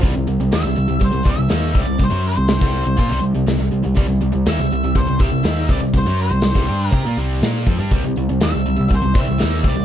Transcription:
0.02 C2 C3 G3, kick, closed hi-hat
0.15 C2 C3 G3
0.27 C2 C3 G3, closed hi-hat
0.40 C2 C3 G3
0.52 D#2 D#3 A#3 E5, snare, closed hi-hat, tambourine
0.65 C2 C3 G3
0.75 C2 C3 G3, closed hi-hat
0.88 C2 C3 G3
0.99 C2 C3 G3, kick, closed hi-hat
1.04 C5
1.11 C2 C3 G3
1.23 C2 C3 G3, kick, closed hi-hat
1.29 E5
1.37 C2 C3 G3
1.49 D#2 D#3 A#3 D#4, snare, closed hi-hat, tambourine
1.73 C2 C3 G3, kick, closed hi-hat
1.80 D5
1.86 C2 C3 G3
1.99 C2 C3 G3, kick, closed hi-hat
2.04 C5
2.10 F#2 F#3 C#4 F#4
2.24 C5, closed hi-hat
2.35 C2 C3 G3
2.48 snare, closed hi-hat, tambourine
2.60 C2 C3 G3 C4, kick
2.74 closed hi-hat
2.85 C2 C3 G3
2.97 A#2 A#3 F4, kick, closed hi-hat
3.09 C2 C3 G3
3.21 C2 C3 G3, closed hi-hat
3.35 C2 C3 G3
3.47 C2 C3 G3, snare, closed hi-hat, tambourine
3.59 C2 C3 G3
3.72 C2 C3 G3, closed hi-hat
3.84 C2 C3 G3
3.96 C2 C3 G3, kick, closed hi-hat
4.08 C2 C3 G3
4.21 C2 C3 G3, closed hi-hat
4.33 C2 C3 G3
4.46 D#2 D#3 A#3 E5, snare, closed hi-hat, tambourine
4.59 C2 C3 G3
4.71 C2 C3 G3, closed hi-hat
4.83 C2 C3 G3
4.95 C2 C3 G3 C5, kick, closed hi-hat
5.07 C2 C3 G3
5.19 C2 C3 G3 E5, kick, closed hi-hat
5.31 C2 C3 G3
5.43 D#2 D#3 A#3 D#4, snare, closed hi-hat, tambourine
5.68 C2 C3 G3 D5, kick, closed hi-hat
5.81 C2 C3 G3
5.93 C2 C3 G3 C5, kick, closed hi-hat
6.06 F#2 F#3 C#4 F#4
6.18 C5, closed hi-hat
6.30 C2 C3 G3
6.42 snare, closed hi-hat, tambourine
6.54 C2 C3 G3, kick, snare
6.66 G2 G3 D4 G4, closed hi-hat
6.88 A#4
6.92 C3 C4 G4, kick, closed hi-hat
7.05 A#2 A#3 F4
7.17 C2 C3 G3 C4, closed hi-hat
7.42 A#2 A#3 F4 A#4, snare, closed hi-hat, tambourine
7.66 F2 F3 C4, kick, closed hi-hat
7.79 G2 G3 D4
7.91 C2 C3 G3, kick, closed hi-hat
8.04 C2 C3 G3
8.16 C2 C3 G3, closed hi-hat
8.29 C2 C3 G3
8.40 D#2 D#3 A#3 E5, snare, closed hi-hat, tambourine
8.53 C2 C3 G3
8.66 C2 C3 G3, closed hi-hat
8.76 C2 C3 G3
8.89 C2 C3 G3, kick, closed hi-hat
8.95 C5
9.02 C2 C3 G3
9.14 C2 C3 G3, kick, closed hi-hat
9.20 E5
9.28 C2 C3 G3
9.38 D#3 A#3 D#4, snare, closed hi-hat, tambourine
9.43 D#2
9.64 C2 C3 G3 D5, kick, closed hi-hat
9.76 C2 C3 G3

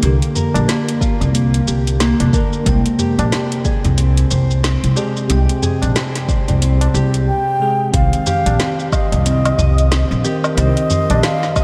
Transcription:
Already playing: A#3 F4 G4 A#4
0.00 C2 D3 A#3, closed hi-hat, shaker
0.05 G4
0.22 closed hi-hat, shaker
0.35 A#4, tabla ge, shaker
0.54 A#1, closed hi-hat, tabla na, shaker
0.68 A#3, snare, closed hi-hat, shaker
0.89 closed hi-hat, shaker
1.01 F4, kick, tabla tin, shaker
1.20 C2, closed hi-hat, tabla tin, tabla ge, shaker
1.34 A#3, closed hi-hat, shaker
1.54 closed hi-hat, shaker
1.67 C2 G4, tabla tin, shaker
1.87 closed hi-hat, shaker
2.00 A#3, snare, closed hi-hat, shaker
2.20 C2, closed hi-hat, tabla na, tabla ge, shaker
2.32 D3 A#3 A#4, kick, tabla na, shaker
2.53 shaker
2.64 C2 C3 G#3 C4, kick, closed hi-hat, shaker
2.68 G5
2.86 closed hi-hat, shaker
2.99 G4, tabla ge, shaker
3.19 A#1, closed hi-hat, tabla na, shaker
3.31 C4, snare, closed hi-hat, shaker
3.52 closed hi-hat, shaker
3.64 G#4, kick, tabla tin, shaker
3.84 C2, closed hi-hat, tabla tin, tabla ge, shaker
3.97 C4, closed hi-hat, shaker
4.17 closed hi-hat, shaker
4.30 C2 C5, tabla ge, shaker
4.51 shaker
4.63 C4, snare, closed hi-hat, shaker
4.84 C2, closed hi-hat, shaker
4.96 C3 G#3 G4 G#4, tabla tin, shaker
5.17 shaker
5.28 C2 C3 G#3 C4, closed hi-hat, shaker
5.32 G5
5.49 closed hi-hat, shaker
5.62 G#4, tabla ge, shaker
5.82 A#1, closed hi-hat, tabla na, shaker
5.95 C4, snare, closed hi-hat, shaker
6.16 snare, closed hi-hat, shaker
6.28 C5, kick, tabla tin, shaker
6.48 C2, closed hi-hat, tabla tin, tabla ge, shaker
6.61 C4, closed hi-hat, shaker
6.81 closed hi-hat, tabla na, shaker
6.94 C2 G4, tabla tin, shaker
7.14 closed hi-hat, shaker
7.27 G5
7.60 C3 G#3 G#4
7.92 C2 D#3 C4 F5, kick, closed hi-hat, shaker
7.96 G4
8.13 closed hi-hat, shaker
8.26 G4, tabla ge, shaker
8.46 A#1, closed hi-hat, tabla na, shaker
8.59 C4, snare, closed hi-hat, shaker
8.79 shaker
8.92 C5 D#5, kick, low woodblock, shaker
9.12 C2, closed hi-hat, tabla tin, tabla ge, shaker
9.26 C4, closed hi-hat, shaker
9.45 closed hi-hat, low woodblock, shaker
9.58 C2 D#5, tabla tin, tabla ge, shaker
9.78 closed hi-hat, shaker
9.91 C4, snare, closed hi-hat, shaker
10.11 A#1, shaker
10.24 D#3 C4 G4 A#4, shaker
10.44 tabla tin, low woodblock, shaker
10.55 C2 D#3 C4 D#5, closed hi-hat, shaker
10.59 G4
10.77 closed hi-hat, shaker
10.90 C5, tabla tin, tabla ge, shaker
11.10 A#1, closed hi-hat, tabla na, shaker
11.23 C4 F5, snare, closed hi-hat, shaker
11.43 snare, shaker
11.56 D#5, kick, low woodblock, shaker

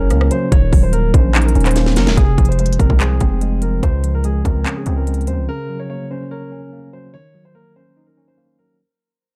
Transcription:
Already playing: F#1 C#3 F#3 A#3 C#4 A#4 C#5
0.10 C#2 A#3, cross-stick, closed hi-hat
0.21 cross-stick
0.31 F#3 C5, closed hi-hat
0.52 D#1 D#3 C#5, kick, closed hi-hat
0.73 D#1 F#3, kick, open hi-hat
0.83 C5
0.93 A#3 A#4, closed hi-hat
1.14 A#1 C#4 C5, kick, closed hi-hat
1.35 D#4, clap, closed hi-hat
1.42 A#4, closed hi-hat
1.49 closed hi-hat
1.55 D#1 C#4, closed hi-hat
1.60 closed hi-hat
1.66 C5, clap, closed hi-hat
1.71 closed hi-hat
1.76 A#3, snare, closed hi-hat
1.86 snare
1.96 F#1 F#3 A#4, snare, closed hi-hat
2.07 D#1, snare
2.17 F1 C3 G#4, kick, closed hi-hat
2.38 F1 F3, kick, closed hi-hat
2.45 C5, closed hi-hat
2.52 closed hi-hat
2.59 G#3 C5, closed hi-hat
2.66 closed hi-hat
2.73 closed hi-hat
2.79 F1 C4 A#4, kick, closed hi-hat
2.90 C2, kick
3.00 G#4 C5, clap, closed hi-hat
3.20 F1 C4, kick, closed hi-hat
3.41 G#3, closed hi-hat
3.62 F3 A#4, closed hi-hat
3.83 C#2 C#3 C5, kick, closed hi-hat
4.04 F3, closed hi-hat
4.15 A#4
4.24 G#3 G#4, closed hi-hat
4.45 C#2 C4 A#4, kick, closed hi-hat
4.66 C#4, clap, closed hi-hat
4.76 G#4
4.86 C#2 C4, closed hi-hat
4.97 A#4
5.07 G#3, closed hi-hat
5.14 closed hi-hat
5.21 closed hi-hat
5.27 D#2 F3 C5, closed hi-hat
5.38 C#2
5.48 C#3 A#4
5.69 F#3
5.80 C#5
5.90 A#3 C#5
6.11 C#4 C5
6.31 A#4 C#5
6.52 C#4
6.72 A#3
6.93 F#3 C5
7.14 D#3 C#5
7.35 F#3
7.45 C5
7.55 A#3 A#4
7.76 C#4 C5
7.97 D#4
8.07 A#4
8.17 C#4
8.28 C5
8.38 A#3
8.59 F#3 A#4

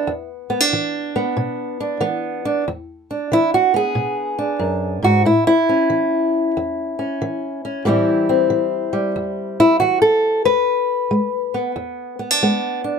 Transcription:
Already playing: B3 D4 E4
0.07 E2
0.50 B3
0.60 D4
0.73 E3
1.16 B3
1.37 B2
1.80 D4
2.00 E3 B3
2.45 D4
2.68 E2
3.11 D4
3.32 E3 E4
3.54 F#4
3.74 B3 G#4
3.95 B2
4.38 D4
4.59 F#2
5.03 G#2 F#4
5.25 A2 E4
5.47 E4
5.69 C#4
5.90 E3
6.57 E2
6.99 C#4
7.22 E3
7.65 C#4
7.85 A2 E3 G3 C4 E4
8.29 C4
8.50 E3
8.93 G3
9.16 E2
9.60 E4
9.80 E3 F#4
10.02 A4
10.45 E2 B4
11.11 G#3
11.54 B3
11.76 E2
12.19 B3
12.31 D4
12.43 G#3 B3
12.84 D4

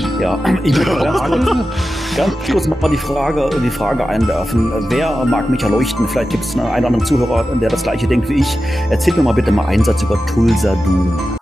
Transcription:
Already playing: C4 C5 A5
0.02 A1 A2 E3 G3 C4 E4 A4 G5 E6, ride
0.38 C4
0.72 A1 A4 F6, snare, ride, tambourine
1.06 G3 C4 E4 A4
1.41 G3 C4 E4 A4 E6, kick, ride
1.77 A1 E4 C6, kick
2.11 G3 C4 E4 A4, snare, ride, tambourine
2.46 C2 C4
2.80 D1 D3 F3 C4 D4 A4 C5 F5, kick, ride
2.84 D4 A4 D6
3.16 C4
3.51 D1 A4 F6, snare, ride, tambourine
3.86 F4
4.20 F3 C4 D4 A4 E6, kick, ride
4.56 D1 F4 D6, kick
4.90 F3 C4 D4 A4 E6, snare, ride, tambourine
5.26 C4 F6
5.60 A1 A2 E3 G3 C4 E4 A4 C5 G5 D6, ride
5.97 G3 C6
6.30 A1 D4, snare, ride, tambourine
6.49 E4
6.65 G3 C4 E4 A4
7.00 G3 C4 E4 A4 E6, kick, ride
7.35 A1 C4 E6, kick
7.69 G3 C4 E4 A4, snare, ride, tambourine
8.05 C2 G3, kick
8.39 D2 D3 F3 C4 D4 F4 A4 F5 A5, kick, ride
8.75 A3
9.09 D2 F4 E6, snare, ride, tambourine
9.44 A#3 C4 D4 A4
9.62 C4
9.78 F3 C4 D4 F4 A4 D6, kick, ride
10.14 D2 C4 C6, kick
10.48 F3 C4 D4 F4 A4 A5, snare, ride, tambourine
10.84 A3 D6
11.13 D6
11.18 A1 A2 E3 G3 C4 E4 A4 G5 C6, ride

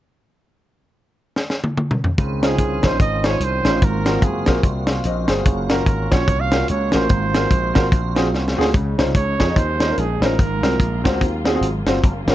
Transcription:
1.36 snare
1.50 snare
1.64 high tom
1.77 high tom
1.91 mid tom
2.04 floor tom
2.18 C#2 C#3 D#3 C4 C#4 F4, kick, closed hi-hat
2.42 C#4 D#4 F4 G#4 C5, snare, closed hi-hat
2.58 C2, kick, closed hi-hat
2.83 A#1 C#4 D#4 F4 C5, kick, snare, closed hi-hat
3.00 G#1 D#5, kick, closed hi-hat
3.24 C#4 D#4 F4 C5 C#5, snare, closed hi-hat
3.40 C2 C5, closed hi-hat
3.65 A1 C#4 D#4 F4 C5, snare, closed hi-hat
3.82 G#1 G#2 A#3 C4 F4 F#4 A#4, kick, closed hi-hat
4.06 C4 F4 F#4 A#4, snare, closed hi-hat
4.22 F#1 G#4, kick, closed hi-hat
4.46 A#1 C4 F4 F#4 A#4, kick, snare, closed hi-hat
4.63 C2, kick, closed hi-hat
4.87 F5, snare, closed hi-hat
5.04 A#1 C5 D#5, closed hi-hat
5.28 G1 G#4 C5, snare, closed hi-hat
5.45 F#1 A#3 C#4, kick, closed hi-hat
5.69 C#4 F4 F#4 A#4, snare, closed hi-hat
5.86 G#1, kick, closed hi-hat
6.11 A#1 C#4 F4 F#4 C#5, kick, snare, closed hi-hat
6.27 C2, kick, closed hi-hat
6.40 F5
6.52 C#4 F4 F#4 A#4, snare, closed hi-hat
6.68 C#2 C#5, closed hi-hat
6.92 A1 C#4 F4 F#4 A#4 C5, snare, closed hi-hat
7.09 G#1 G#2 A#3 C4, kick, closed hi-hat
7.34 C4 F4 F#4 A#4, snare, closed hi-hat
7.51 A#1, kick, closed hi-hat
7.74 G#1 C4 F4 F#4 A#4, kick, snare, closed hi-hat
7.92 A#1, kick, closed hi-hat
8.16 C4 F4 F#4 G#4, snare, closed hi-hat
8.33 C2, snare
8.48 snare
8.57 D2 C4 F4 F#4 G#4
8.61 snare
8.73 C#2 C#3 F3 G#3 C#4 D#4, kick, closed hi-hat
8.98 C2 C#4 D#4 F4 C5, snare, closed hi-hat
9.15 C#2 C#5, kick, closed hi-hat
9.38 F2 C#4 D#4 F4 G#4, kick, snare, closed hi-hat
9.48 C#4 D#4 F4 D#5
9.56 D#2 C5, kick, closed hi-hat
9.80 C#4 D#4 F4 D#5, snare, closed hi-hat
9.90 C#4 D#4 F4 A#4
9.97 A#1 G#4, closed hi-hat
10.21 A1 C#4 D#4 F4 C5, snare, closed hi-hat
10.25 A#4
10.38 G#1 G#2 F#3 A#3 F4, kick, closed hi-hat
10.62 C2 C4 F4 F#4 A#4, snare, closed hi-hat
10.80 A#1, kick, closed hi-hat
11.04 C#2 C4 F4 F#4 C5, kick, snare, closed hi-hat
11.13 C4 F4 F#4 C5
11.21 D#2, kick, closed hi-hat
11.45 C4 F4 F#4 G#4, snare, closed hi-hat
11.54 C4 F4 F#4 G#4
11.61 G#1, closed hi-hat
11.86 G1 C4 F4 F#4 C5, snare, closed hi-hat
12.03 F#1 C#4 F4, kick, closed hi-hat
12.27 G#1 C#4 F4 F#4 A#4, snare, closed hi-hat

